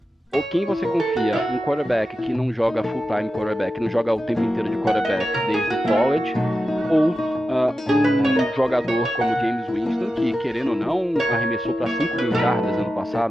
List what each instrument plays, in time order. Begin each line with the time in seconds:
0.33 steel-string acoustic guitar F#2, resonator guitar played with a steel bar C#5
0.68 steel-string acoustic guitar E4
0.84 steel-string acoustic guitar F#3 A#4
1.00 resonator guitar played with a steel bar A4
1.16 steel-string acoustic guitar E4, resonator guitar played with a steel bar F#4
1.33 steel-string acoustic guitar C#3 E4, resonator guitar played with a steel bar F#4
1.85 steel-string acoustic guitar F#3
2.18 steel-string acoustic guitar E4
2.35 steel-string acoustic guitar B2
2.68 steel-string acoustic guitar D#4
2.84 steel-string acoustic guitar F#3 A4
3.17 steel-string acoustic guitar D#4
3.34 steel-string acoustic guitar F#2 A4
3.86 steel-string acoustic guitar F#3
4.18 steel-string acoustic guitar D#4
4.35 steel-string acoustic guitar F#2 F#3 A#3 E4 A#4
4.67 steel-string acoustic guitar E4
4.84 steel-string acoustic guitar F#3, resonator guitar played with a steel bar F#5
5.05 resonator guitar played with a steel bar D#5
5.17 steel-string acoustic guitar A#4, resonator guitar played with a steel bar C#5
5.34 steel-string acoustic guitar C#3, resonator guitar played with a steel bar A#4
5.54 resonator guitar played with a steel bar G#4
5.67 steel-string acoustic guitar E4, resonator guitar played with a steel bar F#4
5.84 steel-string acoustic guitar F#3 A#3, resonator guitar played with a steel bar F#4
6.17 steel-string acoustic guitar E4
6.34 steel-string acoustic guitar B2 F#3 A3 D#4
6.68 steel-string acoustic guitar D#4
6.84 steel-string acoustic guitar F#3
7.18 steel-string acoustic guitar D#4
7.35 steel-string acoustic guitar F#2
7.68 steel-string acoustic guitar C#4
7.78 steel-string acoustic guitar D#4
7.86 steel-string acoustic guitar A2, resonator guitar played with a steel bar G#4
8.05 resonator guitar played with a steel bar B4
8.19 steel-string acoustic guitar G#2
8.25 resonator guitar played with a steel bar C#5
8.35 steel-string acoustic guitar F#2 A#4, resonator guitar played with a steel bar D#5
8.68 steel-string acoustic guitar E4
8.84 steel-string acoustic guitar F#3, resonator guitar played with a steel bar C#5
9.05 resonator guitar played with a steel bar C#5
9.19 steel-string acoustic guitar A#4, resonator guitar played with a steel bar F#5
9.35 steel-string acoustic guitar C#3
9.68 steel-string acoustic guitar E4
9.86 steel-string acoustic guitar F#3 A#3
10.17 steel-string acoustic guitar E4
10.32 steel-string acoustic guitar F#2 A#4
10.66 steel-string acoustic guitar E4
10.82 steel-string acoustic guitar F#3
11.15 steel-string acoustic guitar A#4
11.20 resonator guitar played with a steel bar C#5
11.31 steel-string acoustic guitar C#3
11.65 steel-string acoustic guitar E4
11.82 steel-string acoustic guitar F#3 A#3, resonator guitar played with a steel bar C#5
12.00 resonator guitar played with a steel bar C#5
12.13 steel-string acoustic guitar E4
12.18 resonator guitar played with a steel bar B4
12.30 steel-string acoustic guitar B2 F#3 A3 D#4 A4
12.34 resonator guitar played with a steel bar B4
12.63 steel-string acoustic guitar D#4
12.79 steel-string acoustic guitar F#3
13.14 steel-string acoustic guitar A4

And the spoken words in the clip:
ou quem você confia? Um quarterback que não joga full-time quarterback, não joga o tempo inteiro de quarterback desde o college, ou uh, um jogador como James Winston, que, querendo ou não, arremessou para 5 mil jardas ano passado,